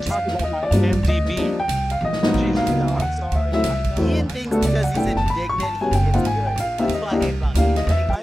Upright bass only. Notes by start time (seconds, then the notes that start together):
0.06 F2
0.39 D#2
0.71 G2
1.03 D2
1.36 D#2
1.68 C2
2.01 A#1
2.34 B1
2.66 C#2
2.98 D#2
3.32 D2
3.64 C2
3.96 E2
4.29 D2
4.61 C#2
4.94 B1
5.04 G1
5.15 F#1
5.26 A1
5.58 G1
5.91 F#1
6.24 G#1
6.56 A#1
6.88 D#2
7.21 C2
7.54 D2
7.87 E2